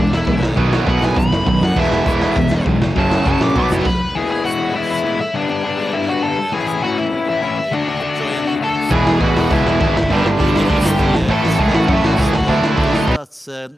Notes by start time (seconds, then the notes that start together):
Already playing: E2 B2 E3 G#3 B3 E4
0.00 D4
0.13 E1 E4, snare
0.27 B1 E2 B2 E3 G#3 B3 E4, kick, ride
0.41 B1 B2 D#3 F#3 B3 D#4, snare
0.56 B1 B2 D#3 F#3 B3, kick, ride
0.73 snare
0.86 B1 B2 D#3 F#3 B3 D#4 F#5, kick, ride
1.02 B1 G#5, snare
1.16 B1 B2 D#3 F#3 B5, kick, ride
1.31 F#1 B2 D#3 F#3 B3 D#4, snare
1.45 B1 B2 D#3 F#3 B5, kick, ride
1.61 F#2 F#5, snare
1.76 E1 E2 B2 E3 G#3 B3 E4, kick, crash
1.80 E5
1.91 E1, snare
2.06 E1 E2 B2 E3 G#3 B3, kick, ride
2.20 E3 G#3 B3 E4, snare
2.36 E1 E2 B2 E3 G#3, kick, ride
2.50 E1, snare
2.66 B1 E2 B2 E3 G#3 B3 E4, kick, ride
2.80 F#1 F#2 C#3 F#3 A#3 C#4, snare
2.96 F#1 F#2 C#3 F#3 A5, kick, ride
3.11 snare
3.25 F#1 F#2 C#3 F#3 A#3 C#4 A5, kick, ride
3.40 A#1 D6, snare
3.55 B1 B2 F#3 B3 D#4 D6, kick, ride
3.70 F#1 F#4 F#5 B5, snare
3.85 B4 B5, kick, crash
4.15 E3 G#3 B3 E4 G#4 G#5
4.31 G#4 G#5
4.44 E3 G#3 B3 E4 F#4 F#5
4.74 E3 G#3 B3 E4 E5
4.91 E4 E5
5.04 E3 G#3 B3 E4
5.21 E4 E5
5.34 G2 D3 G3 B3 D4 D5
5.50 D4 D5
5.63 G2 D3 G3 B3 D4
5.93 G2 D3 G3 B3 D4 E4 E5
6.09 F#4 F#5
6.22 G2 D3 G3 B3 D4 A4 A5
6.52 A2 E3 A3 C#4 E4 G#4 G#5
6.67 G#4 G#5
6.82 A2 E3 A3 C#4 E4 F#4 F#5
6.97 E4 E5
7.11 A2 E3 A3 C#4 E4
7.29 E4 E5
7.42 A2 E3 A3 C#4 E4
7.58 E4 E5
7.71 D3 A3 D4 F#4 D5
7.89 D4 D5
8.00 D3 A3 D4 F#4
8.31 D3 A3 D4 F#4
8.47 F#4 F#5
8.60 D3 A3 D4 F#4 A4 A5
8.89 E1 E2 B2 E3 G#3 B3 E4 G#4 G#5, kick, crash
9.07 E1, snare
9.20 A1 E2 B2 E3 G#3 B3 E4 F#4 G#4, kick, crash
9.24 F#5
9.36 E1, snare
9.50 C#2 E2 B2 E3 G#3 B3 E4 G#4 E5, kick, crash
9.66 E1 E4 E5, snare
9.80 G#1 E2 B2 E3 G#3 B3 E4 G#4 E5, kick, crash
9.96 G1 E4 E5, snare
10.03 kick
10.10 G1 G2 D3 G3 B3 D4 G4 D5, kick, crash
10.25 G1 D4 D5, snare
10.40 G1 G2 D3 G3 B3 D4 G4, kick, crash
10.56 G1, snare
10.69 D2 G2 D3 G3 B3 D4 G4, kick, crash
10.85 G1 G4 G5, snare
10.99 G1 G2 D3 G3 B3 D4 G4, kick, crash
11.15 A1, snare
11.21 kick
11.28 A1 A2 E3 A3 C#4 E4 A4 A5, kick, crash
11.45 A1, snare
11.57 C#2 A2 E3 A3 C#4 E4 G#4, kick, crash
11.62 G#5
11.74 A1 F#4 F#5, snare
11.87 F#2 A2 E3 A3 C#4 E4, kick, crash
11.92 E4 E5
12.03 A1 F#4 F#5, snare
12.16 C#2 A2 E3 A3 C#4 E4, kick, crash
12.21 G#4 G#5
12.33 D2 F#4, snare
12.38 F#5, kick
12.47 D2 D3 F#3 A3 D4 E4 E5, kick, crash
12.62 D2, snare
12.77 D2 D3 F#3 A3 D4, kick, crash
12.93 D2 D#4 D#5, snare
13.07 B1 B2 F#3 B3 D#4, kick, crash